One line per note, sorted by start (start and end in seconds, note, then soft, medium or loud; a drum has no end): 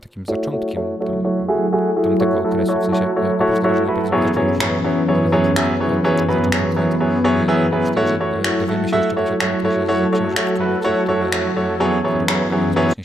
0.28 4.09 F#3 medium
0.28 0.45 A3 loud
0.28 0.45 E4 medium
0.28 4.09 E4 medium
0.28 0.45 F#4 medium
0.28 4.09 A4 medium
0.28 0.45 C#5 loud
0.52 0.69 A3 medium
0.52 0.69 E4 medium
0.52 0.69 F#4 medium
0.52 0.69 C#5 medium
0.76 0.93 A3 medium
0.76 0.93 E4 medium
0.76 0.93 F#4 medium
0.76 0.93 C#5 medium
1.00 1.17 A3 medium
1.00 1.17 E4 medium
1.00 1.17 F#4 medium
1.00 1.17 C#5 medium
1.24 1.41 A3 medium
1.24 1.41 E4 medium
1.24 1.41 F#4 medium
1.24 1.41 C#5 medium
1.48 1.65 A3 loud
1.48 1.65 E4 medium
1.48 1.65 F#4 medium
1.48 1.65 G#4 loud
1.72 1.89 A3 loud
1.72 1.89 E4 medium
1.72 1.89 F#4 loud
1.72 1.89 G#4 loud
1.96 2.13 A3 medium
1.96 2.13 E4 medium
1.96 2.13 F#4 medium
1.96 2.13 G#4 medium
2.20 2.37 A3 loud
2.20 2.37 E4 medium
2.20 2.37 F#4 medium
2.20 2.37 C#5 loud
2.44 2.61 A3 medium
2.44 2.61 E4 medium
2.44 2.61 F#4 medium
2.44 2.61 A4 medium
2.68 2.85 A3 medium
2.68 2.85 E4 medium
2.68 2.85 F#4 medium
2.68 2.85 C#5 medium
2.92 3.09 A3 medium
2.92 3.09 E4 medium
2.92 3.09 F#4 medium
2.92 3.09 C#5 medium
3.16 3.33 A3 medium
3.16 3.33 E4 medium
3.16 3.33 F#4 medium
3.16 3.33 C#5 medium
3.40 3.57 A3 loud
3.40 3.57 E4 loud
3.40 3.57 F#4 loud
3.40 3.57 C#5 loud
3.64 3.81 A3 loud
3.64 3.81 E4 loud
3.64 3.81 F#4 medium
3.64 3.81 C#5 loud
3.88 4.05 A3 medium
3.88 4.05 E4 medium
3.88 4.05 F#4 medium
3.88 4.05 B4 medium
4.12 7.93 F#2 medium
4.12 7.93 E3 medium
4.12 4.29 F#3 loud
4.12 4.29 B3 medium
4.12 6.03 C#4 medium
4.12 4.29 E4 medium
4.12 4.29 G#4 medium
4.12 7.93 B4 medium
4.12 4.29 C#5 loud
4.36 4.53 F#3 medium
4.36 4.53 B3 medium
4.36 4.53 E4 medium
4.36 4.53 G#4 medium
4.36 4.53 C#5 medium
4.60 4.77 F#3 medium
4.60 4.77 B3 medium
4.60 4.77 E4 medium
4.60 4.77 G#4 medium
4.60 4.77 C#5 medium
4.60 finger snap loud
4.84 5.01 F#3 medium
4.84 5.01 B3 medium
4.84 5.01 E4 medium
4.84 5.01 G#4 medium
4.84 5.01 C#5 medium
5.08 5.25 F#3 medium
5.08 5.25 B3 medium
5.08 5.25 E4 medium
5.08 5.25 G#4 medium
5.08 5.25 C#5 medium
5.32 5.49 F#3 loud
5.32 5.49 B3 medium
5.32 5.49 E4 medium
5.32 5.49 G#4 medium
5.32 5.49 C#5 loud
5.56 5.73 F#3 loud
5.56 5.73 B3 loud
5.56 5.73 E4 medium
5.56 5.73 G#4 loud
5.56 5.73 E5 loud
5.56 finger snap loud
5.80 5.97 F#3 medium
5.80 5.97 B3 medium
5.80 5.97 E4 medium
5.80 5.97 G#4 medium
5.80 5.97 C#5 medium
6.04 6.21 F#3 loud
6.04 6.21 B3 medium
6.04 7.95 B3 medium
6.04 6.21 E4 medium
6.04 6.21 G#4 loud
6.04 6.21 C#5 loud
6.28 6.45 F#3 medium
6.28 6.45 B3 medium
6.28 6.45 E4 medium
6.28 6.45 G#4 medium
6.28 6.45 B4 medium
6.52 6.69 F#3 medium
6.52 6.69 B3 medium
6.52 6.69 E4 medium
6.52 6.69 G#4 medium
6.52 6.69 C#5 medium
6.52 finger snap loud
6.76 6.93 F#3 medium
6.76 6.93 B3 medium
6.76 6.93 E4 medium
6.76 6.93 G#4 medium
6.76 6.93 C#5 medium
7.00 7.17 F#3 medium
7.00 7.17 B3 medium
7.00 7.17 E4 medium
7.00 7.17 G#4 medium
7.00 7.17 C#5 medium
7.24 7.41 F#3 loud
7.24 7.41 B3 loud
7.24 7.41 E4 loud
7.24 7.41 G#4 medium
7.24 7.41 C#5 loud
7.48 7.65 F#3 loud
7.48 7.65 B3 loud
7.48 7.65 E4 medium
7.48 7.65 G#4 loud
7.48 7.65 E5 loud
7.72 7.89 F#3 medium
7.72 7.89 B3 medium
7.72 7.89 E4 medium
7.72 7.89 G#4 medium
7.72 7.89 B4 medium
7.96 11.77 F#3 medium
7.96 8.13 A3 loud
7.96 9.87 E4 medium
7.96 8.13 E4 loud
7.96 8.13 F#4 medium
7.96 11.77 A4 medium
7.96 8.13 C#5 loud
8.20 8.37 A3 medium
8.20 8.37 E4 medium
8.20 8.37 F#4 medium
8.20 8.37 C#5 medium
8.44 8.61 A3 medium
8.44 8.61 E4 medium
8.44 8.61 F#4 medium
8.44 8.61 C#5 medium
8.44 finger snap loud
8.68 8.85 A3 medium
8.68 8.85 E4 medium
8.68 8.85 F#4 medium
8.68 8.85 A4 medium
8.92 9.09 A3 loud
8.92 9.09 E4 loud
8.92 9.09 F#4 medium
8.92 9.09 E5 loud
9.16 9.33 A3 medium
9.16 9.33 E4 medium
9.16 9.33 F#4 medium
9.16 9.33 C#5 medium
9.40 9.57 A3 medium
9.40 9.57 E4 medium
9.40 9.57 F#4 medium
9.40 9.57 C#5 medium
9.40 finger snap loud
9.64 9.81 A3 medium
9.64 9.81 E4 medium
9.64 9.81 F#4 medium
9.64 9.81 C#5 medium
9.88 10.05 A3 loud
9.88 10.05 E4 medium
9.88 10.05 F#4 medium
9.88 11.79 F#4 medium
9.88 10.05 C#5 loud
10.12 10.29 A3 medium
10.12 10.29 E4 medium
10.12 10.29 F#4 medium
10.12 10.29 C#5 medium
10.36 10.53 A3 medium
10.36 10.53 E4 medium
10.36 10.53 F#4 medium
10.36 10.53 C#5 medium
10.36 finger snap loud
10.60 10.77 A3 medium
10.60 10.77 E4 medium
10.60 10.77 F#4 medium
10.60 10.77 B4 medium
10.84 11.01 A3 loud
10.84 11.01 E4 medium
10.84 11.01 F#4 loud
10.84 11.01 C#5 loud
11.08 11.25 A3 medium
11.08 11.25 E4 medium
11.08 11.25 F#4 medium
11.08 11.25 C#5 medium
11.32 11.49 A3 medium
11.32 11.49 E4 medium
11.32 11.49 F#4 medium
11.32 11.49 C#5 medium
11.32 finger snap loud
11.56 11.73 A3 medium
11.56 11.73 E4 medium
11.56 11.73 F#4 medium
11.56 11.73 C#5 medium
11.80 12.94 F#2 medium
11.80 12.94 E3 medium
11.80 11.97 F#3 loud
11.80 11.97 B3 medium
11.80 12.94 C#4 medium
11.80 11.97 E4 medium
11.80 11.97 G#4 loud
11.80 12.94 B4 medium
11.80 11.97 C#5 loud
12.04 12.21 F#3 medium
12.04 12.21 B3 medium
12.04 12.21 E4 medium
12.04 12.21 G#4 medium
12.04 12.21 C#5 medium
12.28 12.45 F#3 medium
12.28 12.45 B3 medium
12.28 12.45 E4 medium
12.28 12.45 G#4 medium
12.28 12.45 C#5 medium
12.28 finger snap loud
12.52 12.69 F#3 medium
12.52 12.69 B3 medium
12.52 12.69 E4 medium
12.52 12.69 G#4 medium
12.52 12.69 C#5 medium
12.76 12.93 F#3 loud
12.76 12.93 B3 loud
12.76 12.93 E4 medium
12.76 12.93 G#4 medium
12.76 12.93 C#5 loud